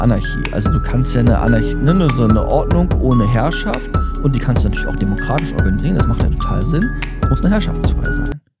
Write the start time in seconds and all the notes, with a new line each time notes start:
Already playing: E1 E3 B3 D4 G#4 D6
0.04 closed hi-hat
0.24 G#6, closed hi-hat
0.45 finger snap, closed hi-hat
0.65 E1 E6, kick
0.86 closed hi-hat
1.06 closed hi-hat
1.27 E1, kick, closed hi-hat
1.47 F#6, closed hi-hat
1.68 closed hi-hat
1.89 E6, closed hi-hat
1.95 closed hi-hat
2.02 closed hi-hat
2.08 D6, finger snap, closed hi-hat
2.29 E1 E6, kick
2.50 closed hi-hat
2.71 E1, kick, cross-stick, closed hi-hat
2.91 D1 D3 A3 C#4 F#4, kick, closed hi-hat
3.12 C#6, closed hi-hat
3.33 closed hi-hat
3.53 F#6, closed hi-hat
3.73 finger snap, closed hi-hat
3.94 D1 E6, kick
4.15 closed hi-hat
4.35 closed hi-hat
4.56 D1, kick, closed hi-hat
4.76 F#6, closed hi-hat
4.97 closed hi-hat
5.17 G#6, closed hi-hat
5.38 finger snap, closed hi-hat
5.59 D1 F#6, kick
5.79 closed hi-hat
6.00 D1 E6, kick, cross-stick, closed hi-hat
6.20 E1 E3 B3 D4 G#4, kick, closed hi-hat
6.40 D6, closed hi-hat
6.62 closed hi-hat
6.82 G#6, closed hi-hat
7.02 finger snap, closed hi-hat
7.23 E1 E6, kick
7.43 closed hi-hat
7.64 closed hi-hat
7.84 E1, kick, closed hi-hat
8.05 F#6, closed hi-hat
8.26 closed hi-hat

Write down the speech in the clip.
Anarchie. Also du kannst ja eine Anarchie, ne, ne, so eine Ordnung ohne Herrschaft und die kannst du natürlich auch demokratisch organisieren, das macht ja total Sinn. Es muss nur herrschaftsfrei sein.